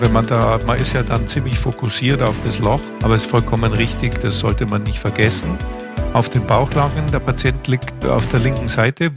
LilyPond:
<<
  \new Staff \with { instrumentName = "Electric grand piano" } { \time 4/4 \key e \dorian \tempo 4 = 81 <a d' e' g' b'>4 <a d' e' g' b'>4.~ <a d' e' g' b'>16 <a d' e' g' b'>8 <a d' e' g' b'>8. | <a b d' fis' b'>4 <a b d' fis' b'>4.~ <a b d' fis' b'>16 <a b d' fis' b'>8 <a b d' fis' b'>8. | <b d' e' g' d''>4 <b d' e' g' d''>4.~ <b d' e' g' d''>16 <b d' e' g' d''>8 <a d' e' fis' cis''>8. | }
  \new Staff \with { instrumentName = "Analog synth bass" } { \clef bass \time 4/4 \key e \dorian g,,16 r16 g,,16 g,,4 g,,16 r8. e,,8 g,,16 e,,16 r16 | r8 fis,,16 fis,,4 fis,,16 r8. fis,16 fis,16 cis,16 r8 | e,,16 r16 e,,16 e,,4 e,,16 r8. d,,8 e,,16 d,,16 r16 | }
  \new DrumStaff \with { instrumentName = "Drums" } \drummode { \time 4/4 <hh bd>16 hh16 hh16 hh16 <hh sn>16 hh16 <hh bd>16 hh16 <hh bd>16 hh16 hh16 hh16 <hh sn>16 hh16 hh16 hh16 | <hh bd>16 hh16 hh16 hh16 <hh sn>16 hh16 <hh bd>16 hh16 <hh bd>16 hh16 <hh bd>16 hh16 <hh sn>16 hh16 <hh bd>16 hh16 | <cgho hh bd>16 hh16 <cgho hh>16 <cgho hh>16 <cgho hh sn>16 hh16 <cgho hh bd>16 <cgho hh>16 <cgho hh bd>16 hh16 <cgho hh>16 <cgho hh>16 <cgho hh sn>16 hh16 <cgho hh>16 <cgho hh>16 | }
>>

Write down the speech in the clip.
Wenn man da, man ist ja dann ziemlich fokussiert auf das Loch, aber es ist vollkommen richtig, das sollte man nicht vergessen. Auf den Bauch langen, der Patient liegt auf der linken Seite.